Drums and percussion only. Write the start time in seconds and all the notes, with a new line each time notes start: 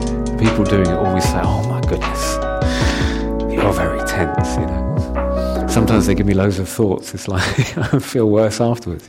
0.02 closed hi-hat
0.07 closed hi-hat
0.26 closed hi-hat
0.46 clap, closed hi-hat
0.66 closed hi-hat
0.85 closed hi-hat
1.24 kick, closed hi-hat
1.44 kick, open hi-hat
1.64 closed hi-hat
1.83 kick, closed hi-hat
1.93 closed hi-hat
2.03 clap, closed hi-hat
2.22 closed hi-hat
2.42 closed hi-hat
2.62 kick, closed hi-hat
2.81 kick, closed hi-hat
3.01 kick, closed hi-hat
3.06 closed hi-hat
3.11 closed hi-hat
3.16 closed hi-hat
3.20 closed hi-hat
3.40 closed hi-hat
3.60 clap, closed hi-hat
3.79 closed hi-hat
3.99 closed hi-hat
4.38 kick, closed hi-hat
4.58 kick, open hi-hat
4.77 closed hi-hat
4.97 kick, closed hi-hat
5.17 clap, closed hi-hat
5.36 closed hi-hat
5.41 closed hi-hat
5.46 closed hi-hat
5.51 closed hi-hat
5.56 snare, closed hi-hat
5.62 snare, closed hi-hat
5.69 snare, closed hi-hat
5.75 snare, closed hi-hat
5.82 snare
5.88 snare
5.95 snare, open hi-hat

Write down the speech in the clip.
the people doing it always say, oh my goodness, you're very tense, you know. Sometimes they give me loads of thoughts. It's like I feel worse afterwards.